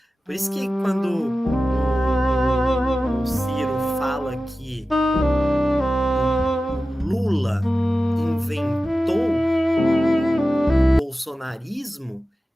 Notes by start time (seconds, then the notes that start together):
0.28 G3
1.20 A#3
1.44 C2 D#3 G3 A#3
1.49 C4 D5
1.53 C4
3.01 A#3 C4 D#4
3.07 A#3
3.31 G1
3.37 C4
4.91 D#4
5.13 C2 E3 G3
5.18 A#3 C4 D4
5.24 D4
5.80 C4
6.39 E2
6.69 C#2
7.00 G2
7.64 A#3
8.56 D4
8.84 F2 E4
9.77 C3 G3 A3 C4 E4
10.36 A3 C4 D4 G4
10.67 C2 E4